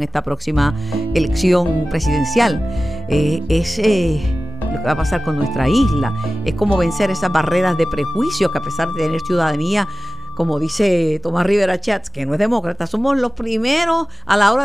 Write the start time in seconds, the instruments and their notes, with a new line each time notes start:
0.54 nylon-string guitar A2, bombo low
0.92 nylon-string guitar A3 C#4 E4, bombo rim
1.11 bombo low
1.29 nylon-string guitar E2, bombo low
1.66 nylon-string guitar A3 C#4 E4, quena E5, bombo rim, bombo low
1.85 quena G5
2.02 nylon-string guitar C3, quena A5, bombo low
2.39 nylon-string guitar G3 C4 E4, quena G5, bombo rim
2.58 quena E5, bombo low
2.76 nylon-string guitar G2, bombo low
3.12 nylon-string guitar G3 C4 E4, bombo rim, bombo low
3.49 nylon-string guitar F2, bombo low
3.86 nylon-string guitar A3 C4 F4, bombo rim
4.05 bombo low
4.23 nylon-string guitar C3, bombo low
4.61 nylon-string guitar A3 C4 F4, bombo rim, bombo low
4.66 quena F5
4.84 quena G5
5.01 nylon-string guitar D3, bombo low
5.40 nylon-string guitar A3 D4 F4, quena A5, bombo rim
5.61 quena D6, bombo low
5.81 nylon-string guitar A2, bombo low
6.24 nylon-string guitar A3 D4 F4, bombo rim
6.46 bombo low
6.66 nylon-string guitar D3 A3 D4, quena D6, bombo low
6.71 nylon-string guitar A4 F5 A5